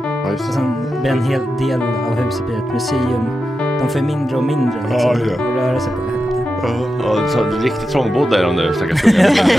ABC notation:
X:1
M:5/4
L:1/16
Q:1/4=169
K:Dmix
V:1 name="Clarinet"
D4 E4 D2 F2 G2 F2 E4 | D4 F4 E4 F2 E2 D4 | G4- G z3 E4 D6 z2 | F4 E2 F6 D4 F4 |
A8 G3/2 =F/2 ^F2 G4 A2 G2 |]
V:2 name="Grand piano"
D4 E2 D4 F2 E2 F4 E2 | D4 D2 E4 F2 D2 B,4 E2 | D4 E2 D4 F2 E2 F4 E2 | D4 D2 E4 F2 D2 B,4 E2 |
D4 E2 D4 F2 E2 F4 E2 |]
V:3 name="Bass clarinet" clef=bass
D,4 A,,4 D,4 A,,4 C,4 | B,,4 F,,4 B,,4 F,,4 C,4 | D,4 A,,4 D,4 A,,4 D,4 | B,,4 F,,4 B,,4 F,,4 B,,4 |
D,4 A,,4 D,4 A,,4 D,4 |]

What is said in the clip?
Ja, Och det. sen blir en hel del av huset blir ett museum. De får mindre och mindre liksom, Ja, ja. att röra sig på hela tiden. Ja, ja, så riktigt trångbodda är de nu, stackars.